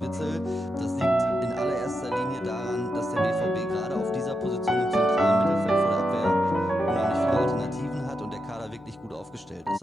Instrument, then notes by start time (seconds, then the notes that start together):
upright piano
Already playing: F#2
0.19 A#3
0.45 F#4
0.74 C#4
1.01 B1 E5
1.30 F#3
1.57 F#4 D5
1.86 D4
2.12 B4
2.41 F#3
2.66 F#4
2.93 D4
3.16 A1 C#5
3.44 F#3
3.70 F#4
3.95 A3
4.43 F#3
4.68 F#4 F#5
4.93 A3 D5
5.18 G2 E5
5.45 E3
5.69 G4 D5
5.97 B3
6.23 F#2 A#4
6.51 E3 B4
6.69 C#5
6.79 G4 D5
6.88 F#5
6.96 E5
7.04 F#5
7.10 C#4 E5
7.19 D5
7.27 C#5
7.32 B1 D3 B3 B4
7.36 F#4
9.67 G2 A#5